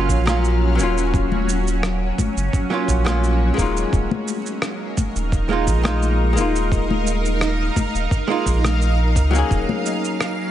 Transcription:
Already playing: sub bass F#1, hollow-body jazz guitar F#3 A#3 C#4 F4, ambient pad F#3 C#4 F5
0.09 sub bass A#1, kick, shaker
0.26 hollow-body jazz guitar F#3 A#3 C#4 F4, cross-stick, high conga, shaker
0.44 shaker
0.75 sub bass D#1, hollow-body jazz guitar F#3 A#3
0.79 hollow-body jazz guitar C#4 F4, shaker
0.98 shaker
1.14 kick, shaker
1.32 high conga
1.49 shaker
1.68 shaker
1.83 cross-stick, shaker
2.18 kick, high conga, shaker
2.37 sub bass F#1, shaker
2.53 kick, shaker
2.70 hollow-body jazz guitar F#3 A#3 C#4 F4
2.88 sub bass A#1, kick, shaker
3.05 hollow-body jazz guitar F#3 A#3 C#4 F4, cross-stick, high conga, shaker
3.24 shaker
3.54 hollow-body jazz guitar G#3 A#3
3.58 sub bass D#1, hollow-body jazz guitar D#4 F4, kick, shaker
3.77 shaker
3.93 sub bass D#1, ambient pad D#4 A#4 F5, kick, shaker
4.11 high conga
4.28 shaker
4.46 shaker
4.62 cross-stick, shaker
4.97 kick, high conga, shaker
5.16 sub bass D#1, shaker
5.32 kick, shaker
5.49 hollow-body jazz guitar G#3 A#3 D#4 F4
5.67 sub bass A#1, kick, shaker
5.83 hollow-body jazz guitar G#3 A#3 D#4 F4, cross-stick, high conga, shaker
6.02 shaker
6.33 sub bass D#1, hollow-body jazz guitar G#3 A#3
6.37 hollow-body jazz guitar D#4 F4, shaker
6.56 shaker
6.72 kick, shaker
6.90 high conga
7.07 shaker
7.25 shaker
7.41 cross-stick, shaker
7.76 kick, high conga, shaker
7.95 sub bass D#1, shaker
8.11 kick, shaker
8.28 hollow-body jazz guitar G#3 A#3 D#4 F4
8.46 sub bass A#1, kick, shaker
8.64 cross-stick, high conga, shaker
8.82 shaker
9.16 sub bass C#2, kick, shaker
9.31 hollow-body jazz guitar F#3 A#3
9.35 hollow-body jazz guitar C#4 G#4, shaker
9.51 sub bass D#1, ambient pad F#3 C#4, kick, shaker
9.69 high conga
9.86 shaker
10.05 shaker
10.21 cross-stick, shaker

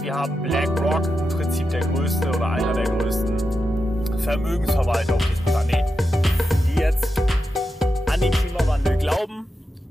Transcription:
Already playing: ambient pad D3 G3 B3 F#4 F#5, tine electric piano G3 D4 F#4 A4 B4
0.13 shaker
0.24 shaker
0.48 sub bass E2, tine electric piano E3 E4 F#4, ambient pad E3 B3 D4 F#5, shaker
0.53 tine electric piano G4 D5
0.65 shaker
0.77 cross-stick, shaker
0.91 cross-stick, shaker
1.04 shaker
1.18 shaker
1.30 shaker
1.43 shaker
1.55 shaker
1.70 shaker
1.81 cross-stick, shaker
1.96 shaker
2.07 shaker
2.22 cross-stick, shaker
2.33 cross-stick, shaker
2.57 sub bass A1, ambient pad C#3 A3, tine electric piano A3 E4 F#4 G4, shaker
2.62 tine electric piano B4 C#5
2.74 shaker
2.85 cross-stick, shaker
3.00 cross-stick, shaker
3.12 shaker
3.26 shaker
3.39 shaker
3.52 shaker
4.68 log drum bass E2, synth pluck G4 D5 F#5, kick, shaker
4.83 shaker
4.94 cross-stick, open hi-hat, shaker
5.09 log drum bass E2, synth pluck G4 D5 F#5, kick, cross-stick, shaker
5.21 kick, clap, shaker
5.35 shaker
5.47 log drum bass D2, synth pluck G4 D5 F#5, open hi-hat, shaker
5.61 shaker
5.73 synth pluck G4 D5 F#5, kick, shaker
5.87 shaker
5.99 log drum bass E2, cross-stick, open hi-hat, shaker
6.13 synth pluck G4 D5 F#5, mid tom, shaker
6.25 log drum bass E2, kick, clap, shaker
6.39 cross-stick, shaker
6.50 log drum bass D2, cross-stick, mid tom, open hi-hat, shaker
6.77 log drum bass G1, synth pluck G4 B4 F#5, kick, shaker
6.91 shaker
7.03 cross-stick, open hi-hat, shaker
7.17 log drum bass G1, synth pluck G4 B4 F#5, kick, cross-stick, shaker
7.29 kick, clap, shaker
7.44 shaker
7.55 synth pluck G4 B4 F#5, open hi-hat, shaker
7.69 shaker
7.81 synth pluck G4 B4 F#5, kick, shaker
7.96 shaker
8.07 log drum bass F#1, cross-stick, open hi-hat, shaker
8.22 synth pluck G4 B4 F#5, mid tom, shaker
8.33 kick, clap, shaker
8.48 shaker
8.59 log drum bass G1, cross-stick, mid tom, open hi-hat, shaker
8.86 log drum bass E2, synth pluck G4 D5 F#5, kick, shaker
9.00 shaker
9.11 cross-stick, open hi-hat, shaker

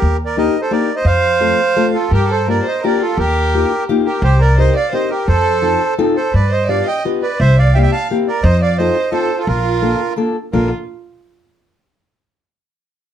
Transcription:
Already playing: accordion G4 A#4
0.02 upright bass D#2
0.25 accordion A#4 D5
0.37 steel-string acoustic guitar A#3 D4 D#4 G4, accordion A#4 D#5
0.61 accordion A4 C5
0.71 steel-string acoustic guitar A#3 D4 D#4 G4, accordion A#4 D5
0.95 accordion C5 D#5
1.05 upright bass F2, accordion C5 F5
1.40 steel-string acoustic guitar A3 C4 F4 A4
1.77 steel-string acoustic guitar A3 C4 F4 A4
1.94 violin F4, accordion F4 A4
2.11 upright bass G2, violin G4, accordion G4 A#4
2.29 violin A4, accordion A4 C5
2.47 steel-string acoustic guitar A#3 D4 F4 G4, violin A#4, accordion A#4 D5
2.64 violin C5, accordion C5 D#5
2.82 steel-string acoustic guitar A#3 D4 F4 G4, violin A#4, accordion A#4 D5
3.01 violin F4, accordion F4 A4
3.17 upright bass D#2, violin G4, accordion G4 A#4
3.54 steel-string acoustic guitar A#3 D#4 F4 G4
3.89 steel-string acoustic guitar A#3 D#4 F4 G4
4.06 accordion G4 A#4, violin G4
4.22 upright bass C2, violin G4, accordion G4 C5
4.41 violin A#4, accordion A#4 D5
4.58 steel-string acoustic guitar C4 D#4 G4 A#4, violin C5, accordion C5 D#5
4.76 violin D5, accordion D5 F5
4.92 steel-string acoustic guitar C4 D#4 G4 A#4, violin C5, accordion C5 D#5
5.10 accordion G4 A#4, violin G4
5.28 upright bass F2, violin A4, accordion A4 C5
5.62 steel-string acoustic guitar C4 D#4 F4 A4
5.98 steel-string acoustic guitar C4 D#4 F4 A4
6.16 violin A4, accordion A4 C5
6.33 upright bass G2, violin B4, accordion B4 D5
6.50 violin C5, accordion C5 D#5
6.67 steel-string acoustic guitar B3 D4 F4 G4, violin D5, accordion D5 F5
6.86 violin D#5, accordion D#5 G5
7.05 steel-string acoustic guitar B3 D4 F4 G4
7.21 violin B4, accordion B4 D5
7.40 upright bass C2, violin C5, accordion C5 E5
7.59 accordion D5 F5, violin D5
7.74 steel-string acoustic guitar A#3 C4 E4 G4, accordion E5 F5 G5, violin E5
7.79 violin D5, accordion G5
7.83 accordion E5, violin E5
7.92 accordion F5 A5, violin F5
8.11 steel-string acoustic guitar A#3 C4 E4 G4
8.28 accordion A#4 D5, violin A#4
8.43 upright bass F2, accordion C5 D#5, violin C5
8.62 accordion D5 F5, violin D5
8.78 steel-string acoustic guitar C4 D#4 F4 A4, accordion C5 D#5, violin C5
9.12 steel-string acoustic guitar C4 D#4 F4 A4, accordion A4 C5, violin A4
9.39 violin F4, accordion F4 A4
9.47 upright bass A#1, accordion F4 A#4, violin F4
9.82 steel-string acoustic guitar A#3 D4 F4 A4
10.16 steel-string acoustic guitar A#3 D4 F4 A4
10.53 upright bass A#1, steel-string acoustic guitar A#3 D4 F4 A4, violin F4, accordion A#4

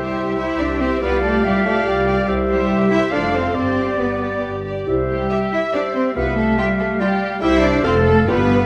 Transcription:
Already playing: double bass section C2, cello section G3, french horn section E4 G4, violin section G4 E5, viola section G4 C5, clarinet G4, flute C5, oboe E5
0.16 double bass section C2, flute E5
0.38 cello section E4, viola section G4 C5, violin section E5
0.59 double bass section C2, cello section D4, violin section D5
0.80 cello section C4, viola section G4 C5, violin section C5 E5
1.01 double bass section C2, cello section B3, french horn section F4, viola section G4 D5, violin section B4 F5, flute D5, oboe F5
1.22 cello section A3, viola section G4 D5, violin section A4 F5
1.43 double bass section C2, cello section G3, violin section G4, flute E5
1.65 cello section A3, viola section G4 D5, violin section A4 F5
1.86 double bass section C2, cello section G3, violin section G4, flute D5
2.08 viola section G4 D5, violin section F5
2.28 double bass section C2, french horn section E4 G4, clarinet G4, flute C5, oboe E5
2.48 cello section G3, violin section G4 E5, viola section G4 C5
2.70 double bass section C2, flute E5
2.91 cello section E4, viola section G4 C5, violin section E5
3.11 double bass section F1, cello section D4, french horn section F4 A4, viola section A4 C5, clarinet A4, violin section D5 F5, flute F5, oboe F5
3.33 cello section C4, viola section A4 C5, violin section C5 F5
3.54 double bass section G1, cello section C4, french horn section G4, clarinet G4, violin section C5, flute D5, oboe D5
3.76 viola section G4, violin section D5
3.99 double bass section G1, cello section B3, french horn section G4, violin section B4
4.21 viola section G4, violin section D5
4.43 double bass section G1
4.65 viola section G4, violin section D5
4.87 double bass section C2, french horn section E4 G4, flute C5, oboe E5
5.09 cello section G3, violin section G4
5.30 viola section G4, violin section E5, flute E5
5.52 cello section E4, violin section E5
5.74 cello section D4, viola section G4, flute C5, violin section D5 E5
5.94 cello section C4, violin section C5
6.15 double bass section C2, cello section B3, french horn section F4 G4, clarinet G4, violin section B4, flute E5, oboe F5
6.37 cello section A3, violin section A4
6.58 cello section G3, viola section F4 G4, violin section G4 G5
6.79 cello section A3, violin section A4
7.00 cello section G3, viola section F4 G4, violin section G4 G5, flute D5
7.41 double bass section C2, french horn section E4 G4, cello section E4, viola section E4 G4, clarinet G4, flute C5, violin section E5 G5, oboe E5
7.62 cello section D4, violin section D5
7.83 double bass section F1, cello section C4, french horn section F4 A4, viola section F4 A4, flute A4, clarinet A4, violin section C5 F5, oboe F5
8.06 cello section A3, violin section A4
8.27 double bass section G1, cello section B3, viola section F4 G4, french horn section F4 G4, clarinet G4, violin section B4 D5, flute B4, oboe F5

